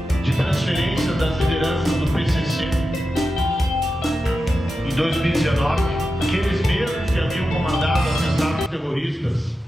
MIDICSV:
0, 0, Header, 1, 5, 480
1, 0, Start_track
1, 0, Key_signature, -1, "major"
1, 0, Tempo, 436364
1, 1547, Time_signature, 5, 2, 24, 8
1, 9527, End_track
2, 0, Start_track
2, 0, Title_t, "Clean electric guitar"
2, 0, Program_c, 0, 27
2, 97, Note_on_c, 0, 74, 69
2, 352, Note_off_c, 0, 74, 0
2, 352, Note_on_c, 0, 76, 68
2, 829, Note_off_c, 0, 76, 0
2, 830, Note_on_c, 0, 77, 62
2, 1066, Note_on_c, 0, 72, 69
2, 1068, Note_off_c, 0, 77, 0
2, 1313, Note_off_c, 0, 72, 0
2, 1313, Note_on_c, 0, 69, 74
2, 1541, Note_on_c, 0, 67, 80
2, 1550, Note_off_c, 0, 69, 0
2, 2024, Note_off_c, 0, 67, 0
2, 2039, Note_on_c, 0, 76, 77
2, 2267, Note_off_c, 0, 76, 0
2, 2267, Note_on_c, 0, 72, 65
2, 2506, Note_off_c, 0, 72, 0
2, 2506, Note_on_c, 0, 69, 78
2, 2747, Note_off_c, 0, 69, 0
2, 2749, Note_on_c, 0, 76, 68
2, 3228, Note_off_c, 0, 76, 0
2, 3230, Note_on_c, 0, 72, 69
2, 3469, Note_off_c, 0, 72, 0
2, 3470, Note_on_c, 0, 67, 71
2, 3701, Note_on_c, 0, 79, 74
2, 3709, Note_off_c, 0, 67, 0
2, 3927, Note_off_c, 0, 79, 0
2, 3940, Note_on_c, 0, 79, 81
2, 4420, Note_off_c, 0, 79, 0
2, 4425, Note_on_c, 0, 76, 83
2, 4667, Note_off_c, 0, 76, 0
2, 4667, Note_on_c, 0, 70, 65
2, 4912, Note_off_c, 0, 70, 0
2, 4912, Note_on_c, 0, 72, 77
2, 5151, Note_off_c, 0, 72, 0
2, 5151, Note_on_c, 0, 74, 62
2, 5630, Note_off_c, 0, 74, 0
2, 5637, Note_on_c, 0, 76, 74
2, 5871, Note_on_c, 0, 72, 70
2, 5873, Note_off_c, 0, 76, 0
2, 6117, Note_off_c, 0, 72, 0
2, 6117, Note_on_c, 0, 69, 76
2, 6351, Note_on_c, 0, 67, 73
2, 6353, Note_off_c, 0, 69, 0
2, 6830, Note_off_c, 0, 67, 0
2, 6831, Note_on_c, 0, 76, 83
2, 7057, Note_off_c, 0, 76, 0
2, 7057, Note_on_c, 0, 72, 59
2, 7303, Note_off_c, 0, 72, 0
2, 7305, Note_on_c, 0, 69, 77
2, 7547, Note_off_c, 0, 69, 0
2, 7554, Note_on_c, 0, 76, 64
2, 8031, Note_off_c, 0, 76, 0
2, 8034, Note_on_c, 0, 72, 72
2, 8257, Note_off_c, 0, 72, 0
2, 8262, Note_on_c, 0, 69, 70
2, 8505, Note_off_c, 0, 69, 0
2, 8510, Note_on_c, 0, 79, 74
2, 8749, Note_off_c, 0, 79, 0
2, 8749, Note_on_c, 0, 72, 91
2, 8968, Note_on_c, 0, 76, 76
2, 8988, Note_off_c, 0, 72, 0
2, 9446, Note_on_c, 0, 67, 74
2, 9457, Note_off_c, 0, 76, 0
2, 9527, Note_off_c, 0, 67, 0
2, 9527, End_track
3, 0, Start_track
3, 0, Title_t, "Clean electric guitar"
3, 0, Program_c, 1, 27
3, 0, Note_on_c, 1, 41, 64
3, 0, Note_on_c, 1, 53, 59
3, 0, Note_on_c, 1, 57, 53
3, 0, Note_on_c, 1, 64, 52
3, 0, Note_on_c, 1, 67, 58
3, 127, Note_off_c, 1, 64, 0
3, 132, Note_on_c, 1, 64, 57
3, 368, Note_off_c, 1, 57, 0
3, 373, Note_on_c, 1, 57, 60
3, 587, Note_on_c, 1, 48, 58
3, 826, Note_off_c, 1, 64, 0
3, 830, Note_on_c, 1, 64, 54
3, 1038, Note_off_c, 1, 41, 0
3, 1049, Note_on_c, 1, 41, 73
3, 1053, Note_off_c, 1, 64, 0
3, 1057, Note_on_c, 1, 64, 53
3, 1303, Note_off_c, 1, 67, 0
3, 1307, Note_on_c, 1, 69, 55
3, 1518, Note_off_c, 1, 48, 0
3, 1518, Note_off_c, 1, 69, 0
3, 1519, Note_off_c, 1, 41, 0
3, 1521, Note_off_c, 1, 53, 0
3, 1532, Note_off_c, 1, 57, 0
3, 1533, Note_on_c, 1, 41, 61
3, 1542, Note_on_c, 1, 52, 57
3, 1549, Note_on_c, 1, 60, 55
3, 1550, Note_off_c, 1, 64, 0
3, 1555, Note_on_c, 1, 64, 53
3, 1559, Note_on_c, 1, 67, 62
3, 1780, Note_off_c, 1, 67, 0
3, 1785, Note_on_c, 1, 67, 59
3, 2033, Note_off_c, 1, 60, 0
3, 2037, Note_on_c, 1, 60, 59
3, 2271, Note_off_c, 1, 52, 0
3, 2275, Note_on_c, 1, 52, 62
3, 2519, Note_off_c, 1, 64, 0
3, 2524, Note_on_c, 1, 64, 53
3, 2762, Note_off_c, 1, 60, 0
3, 2767, Note_on_c, 1, 60, 66
3, 2973, Note_off_c, 1, 41, 0
3, 2987, Note_on_c, 1, 41, 58
3, 3235, Note_off_c, 1, 64, 0
3, 3239, Note_on_c, 1, 64, 54
3, 3462, Note_off_c, 1, 41, 0
3, 3475, Note_on_c, 1, 41, 74
3, 3480, Note_off_c, 1, 64, 0
3, 3485, Note_on_c, 1, 64, 61
3, 3707, Note_off_c, 1, 67, 0
3, 3726, Note_on_c, 1, 65, 65
3, 3859, Note_off_c, 1, 65, 0
3, 3859, Note_on_c, 1, 67, 46
3, 3952, Note_off_c, 1, 41, 0
3, 3964, Note_off_c, 1, 67, 0
3, 3968, Note_off_c, 1, 64, 0
3, 3973, Note_off_c, 1, 60, 0
3, 3973, Note_on_c, 1, 60, 52
3, 4214, Note_on_c, 1, 67, 59
3, 4457, Note_on_c, 1, 58, 61
3, 4490, Note_off_c, 1, 52, 0
3, 4697, Note_on_c, 1, 52, 59
3, 4927, Note_off_c, 1, 60, 0
3, 4932, Note_on_c, 1, 60, 56
3, 5161, Note_off_c, 1, 58, 0
3, 5174, Note_on_c, 1, 58, 59
3, 5404, Note_on_c, 1, 41, 61
3, 5656, Note_off_c, 1, 60, 0
3, 5660, Note_on_c, 1, 60, 59
3, 5871, Note_off_c, 1, 41, 0
3, 5883, Note_on_c, 1, 41, 70
3, 5885, Note_off_c, 1, 60, 0
3, 5889, Note_on_c, 1, 60, 50
3, 6122, Note_off_c, 1, 67, 0
3, 6137, Note_on_c, 1, 67, 63
3, 6333, Note_off_c, 1, 58, 0
3, 6334, Note_off_c, 1, 67, 0
3, 6353, Note_off_c, 1, 41, 0
3, 6366, Note_on_c, 1, 41, 71
3, 6371, Note_off_c, 1, 60, 0
3, 6375, Note_on_c, 1, 64, 51
3, 6399, Note_off_c, 1, 52, 0
3, 6599, Note_on_c, 1, 67, 56
3, 6835, Note_on_c, 1, 57, 60
3, 7078, Note_on_c, 1, 53, 63
3, 7299, Note_off_c, 1, 64, 0
3, 7312, Note_on_c, 1, 64, 49
3, 7540, Note_off_c, 1, 57, 0
3, 7554, Note_on_c, 1, 57, 58
3, 7783, Note_on_c, 1, 48, 57
3, 8021, Note_off_c, 1, 64, 0
3, 8034, Note_on_c, 1, 64, 58
3, 8251, Note_off_c, 1, 41, 0
3, 8263, Note_off_c, 1, 64, 0
3, 8264, Note_on_c, 1, 41, 68
3, 8276, Note_on_c, 1, 64, 58
3, 8505, Note_off_c, 1, 67, 0
3, 8510, Note_on_c, 1, 69, 60
3, 8716, Note_off_c, 1, 48, 0
3, 8720, Note_off_c, 1, 69, 0
3, 8721, Note_off_c, 1, 57, 0
3, 8723, Note_off_c, 1, 53, 0
3, 8723, Note_off_c, 1, 64, 0
3, 8745, Note_on_c, 1, 48, 70
3, 8746, Note_off_c, 1, 41, 0
3, 8756, Note_on_c, 1, 52, 60
3, 8766, Note_on_c, 1, 58, 57
3, 8772, Note_on_c, 1, 64, 52
3, 8778, Note_on_c, 1, 67, 65
3, 9209, Note_off_c, 1, 52, 0
3, 9222, Note_on_c, 1, 52, 66
3, 9226, Note_off_c, 1, 48, 0
3, 9461, Note_off_c, 1, 64, 0
3, 9474, Note_on_c, 1, 64, 58
3, 9527, Note_off_c, 1, 52, 0
3, 9527, Note_off_c, 1, 58, 0
3, 9527, Note_off_c, 1, 64, 0
3, 9527, Note_off_c, 1, 67, 0
3, 9527, End_track
4, 0, Start_track
4, 0, Title_t, "Picked electric bass"
4, 0, Program_c, 2, 34
4, 111, Note_on_c, 2, 41, 88
4, 324, Note_off_c, 2, 41, 0
4, 468, Note_on_c, 2, 38, 79
4, 682, Note_off_c, 2, 38, 0
4, 828, Note_on_c, 2, 33, 77
4, 1043, Note_off_c, 2, 33, 0
4, 1072, Note_on_c, 2, 33, 79
4, 1285, Note_off_c, 2, 33, 0
4, 1429, Note_on_c, 2, 29, 78
4, 1536, Note_off_c, 2, 29, 0
4, 1909, Note_on_c, 2, 29, 84
4, 2277, Note_on_c, 2, 41, 75
4, 2294, Note_off_c, 2, 29, 0
4, 2381, Note_off_c, 2, 41, 0
4, 2521, Note_on_c, 2, 43, 77
4, 2731, Note_off_c, 2, 43, 0
4, 2878, Note_on_c, 2, 29, 78
4, 2981, Note_off_c, 2, 29, 0
4, 2999, Note_on_c, 2, 31, 87
4, 3210, Note_off_c, 2, 31, 0
4, 3355, Note_on_c, 2, 29, 83
4, 3676, Note_off_c, 2, 29, 0
4, 3723, Note_on_c, 2, 40, 84
4, 3824, Note_off_c, 2, 40, 0
4, 3961, Note_on_c, 2, 29, 103
4, 4279, Note_off_c, 2, 29, 0
4, 4315, Note_on_c, 2, 28, 81
4, 4681, Note_off_c, 2, 28, 0
4, 4681, Note_on_c, 2, 34, 85
4, 4784, Note_off_c, 2, 34, 0
4, 4926, Note_on_c, 2, 41, 88
4, 5134, Note_off_c, 2, 41, 0
4, 5259, Note_on_c, 2, 33, 80
4, 5479, Note_off_c, 2, 33, 0
4, 5630, Note_on_c, 2, 28, 76
4, 5845, Note_off_c, 2, 28, 0
4, 5872, Note_on_c, 2, 28, 76
4, 6087, Note_off_c, 2, 28, 0
4, 6240, Note_on_c, 2, 29, 72
4, 6343, Note_off_c, 2, 29, 0
4, 6360, Note_on_c, 2, 29, 93
4, 6678, Note_off_c, 2, 29, 0
4, 6716, Note_on_c, 2, 29, 79
4, 7077, Note_on_c, 2, 41, 80
4, 7093, Note_off_c, 2, 29, 0
4, 7181, Note_off_c, 2, 41, 0
4, 7315, Note_on_c, 2, 38, 84
4, 7528, Note_off_c, 2, 38, 0
4, 7673, Note_on_c, 2, 29, 79
4, 7779, Note_off_c, 2, 29, 0
4, 7789, Note_on_c, 2, 28, 84
4, 8004, Note_off_c, 2, 28, 0
4, 8156, Note_on_c, 2, 29, 79
4, 8476, Note_off_c, 2, 29, 0
4, 8507, Note_on_c, 2, 36, 81
4, 8615, Note_off_c, 2, 36, 0
4, 8755, Note_on_c, 2, 36, 92
4, 8967, Note_off_c, 2, 36, 0
4, 8999, Note_on_c, 2, 40, 92
4, 9317, Note_off_c, 2, 40, 0
4, 9361, Note_on_c, 2, 43, 78
4, 9462, Note_off_c, 2, 43, 0
4, 9469, Note_on_c, 2, 40, 94
4, 9527, Note_off_c, 2, 40, 0
4, 9527, End_track
5, 0, Start_track
5, 0, Title_t, "Drums"
5, 108, Note_on_c, 9, 42, 77
5, 111, Note_on_c, 9, 36, 106
5, 218, Note_off_c, 9, 42, 0
5, 221, Note_off_c, 9, 36, 0
5, 352, Note_on_c, 9, 42, 58
5, 462, Note_off_c, 9, 42, 0
5, 584, Note_on_c, 9, 42, 75
5, 694, Note_off_c, 9, 42, 0
5, 829, Note_on_c, 9, 42, 57
5, 939, Note_off_c, 9, 42, 0
5, 1073, Note_on_c, 9, 42, 81
5, 1080, Note_on_c, 9, 38, 96
5, 1183, Note_off_c, 9, 42, 0
5, 1190, Note_off_c, 9, 38, 0
5, 1314, Note_on_c, 9, 36, 69
5, 1321, Note_on_c, 9, 42, 53
5, 1424, Note_off_c, 9, 36, 0
5, 1431, Note_off_c, 9, 42, 0
5, 1553, Note_on_c, 9, 36, 93
5, 1561, Note_on_c, 9, 42, 72
5, 1663, Note_off_c, 9, 36, 0
5, 1671, Note_off_c, 9, 42, 0
5, 1802, Note_on_c, 9, 42, 60
5, 1912, Note_off_c, 9, 42, 0
5, 2039, Note_on_c, 9, 42, 76
5, 2045, Note_on_c, 9, 38, 98
5, 2149, Note_off_c, 9, 42, 0
5, 2155, Note_off_c, 9, 38, 0
5, 2273, Note_on_c, 9, 36, 55
5, 2280, Note_on_c, 9, 42, 51
5, 2383, Note_off_c, 9, 36, 0
5, 2390, Note_off_c, 9, 42, 0
5, 2515, Note_on_c, 9, 36, 93
5, 2519, Note_on_c, 9, 42, 75
5, 2625, Note_off_c, 9, 36, 0
5, 2629, Note_off_c, 9, 42, 0
5, 2751, Note_on_c, 9, 42, 63
5, 2861, Note_off_c, 9, 42, 0
5, 2996, Note_on_c, 9, 36, 85
5, 2997, Note_on_c, 9, 42, 82
5, 3106, Note_off_c, 9, 36, 0
5, 3107, Note_off_c, 9, 42, 0
5, 3241, Note_on_c, 9, 42, 53
5, 3351, Note_off_c, 9, 42, 0
5, 3480, Note_on_c, 9, 42, 79
5, 3486, Note_on_c, 9, 38, 104
5, 3590, Note_off_c, 9, 42, 0
5, 3596, Note_off_c, 9, 38, 0
5, 3718, Note_on_c, 9, 36, 67
5, 3724, Note_on_c, 9, 42, 55
5, 3828, Note_off_c, 9, 36, 0
5, 3834, Note_off_c, 9, 42, 0
5, 3957, Note_on_c, 9, 42, 83
5, 3958, Note_on_c, 9, 36, 98
5, 4067, Note_off_c, 9, 42, 0
5, 4068, Note_off_c, 9, 36, 0
5, 4202, Note_on_c, 9, 42, 68
5, 4312, Note_off_c, 9, 42, 0
5, 4441, Note_on_c, 9, 42, 78
5, 4448, Note_on_c, 9, 38, 99
5, 4551, Note_off_c, 9, 42, 0
5, 4558, Note_off_c, 9, 38, 0
5, 4681, Note_on_c, 9, 36, 57
5, 4686, Note_on_c, 9, 42, 50
5, 4791, Note_off_c, 9, 36, 0
5, 4796, Note_off_c, 9, 42, 0
5, 4922, Note_on_c, 9, 36, 102
5, 4924, Note_on_c, 9, 42, 75
5, 5032, Note_off_c, 9, 36, 0
5, 5034, Note_off_c, 9, 42, 0
5, 5164, Note_on_c, 9, 42, 56
5, 5274, Note_off_c, 9, 42, 0
5, 5395, Note_on_c, 9, 42, 67
5, 5505, Note_off_c, 9, 42, 0
5, 5644, Note_on_c, 9, 42, 54
5, 5754, Note_off_c, 9, 42, 0
5, 5882, Note_on_c, 9, 42, 70
5, 5888, Note_on_c, 9, 38, 110
5, 5992, Note_off_c, 9, 42, 0
5, 5998, Note_off_c, 9, 38, 0
5, 6118, Note_on_c, 9, 36, 63
5, 6119, Note_on_c, 9, 42, 53
5, 6228, Note_off_c, 9, 36, 0
5, 6229, Note_off_c, 9, 42, 0
5, 6358, Note_on_c, 9, 36, 99
5, 6363, Note_on_c, 9, 42, 80
5, 6468, Note_off_c, 9, 36, 0
5, 6473, Note_off_c, 9, 42, 0
5, 6596, Note_on_c, 9, 42, 62
5, 6706, Note_off_c, 9, 42, 0
5, 6838, Note_on_c, 9, 42, 73
5, 6845, Note_on_c, 9, 38, 93
5, 6948, Note_off_c, 9, 42, 0
5, 6955, Note_off_c, 9, 38, 0
5, 7076, Note_on_c, 9, 36, 60
5, 7082, Note_on_c, 9, 42, 47
5, 7186, Note_off_c, 9, 36, 0
5, 7192, Note_off_c, 9, 42, 0
5, 7310, Note_on_c, 9, 42, 79
5, 7314, Note_on_c, 9, 36, 101
5, 7420, Note_off_c, 9, 42, 0
5, 7424, Note_off_c, 9, 36, 0
5, 7559, Note_on_c, 9, 42, 63
5, 7669, Note_off_c, 9, 42, 0
5, 7789, Note_on_c, 9, 42, 75
5, 7790, Note_on_c, 9, 36, 89
5, 7899, Note_off_c, 9, 42, 0
5, 7900, Note_off_c, 9, 36, 0
5, 8033, Note_on_c, 9, 42, 60
5, 8143, Note_off_c, 9, 42, 0
5, 8274, Note_on_c, 9, 48, 49
5, 8384, Note_off_c, 9, 48, 0
5, 8444, Note_on_c, 9, 38, 58
5, 8554, Note_off_c, 9, 38, 0
5, 8593, Note_on_c, 9, 43, 81
5, 8703, Note_off_c, 9, 43, 0
5, 8750, Note_on_c, 9, 36, 104
5, 8752, Note_on_c, 9, 49, 103
5, 8860, Note_off_c, 9, 36, 0
5, 8862, Note_off_c, 9, 49, 0
5, 8995, Note_on_c, 9, 42, 73
5, 9105, Note_off_c, 9, 42, 0
5, 9220, Note_on_c, 9, 42, 84
5, 9227, Note_on_c, 9, 38, 95
5, 9330, Note_off_c, 9, 42, 0
5, 9337, Note_off_c, 9, 38, 0
5, 9469, Note_on_c, 9, 42, 58
5, 9527, Note_off_c, 9, 42, 0
5, 9527, End_track
0, 0, End_of_file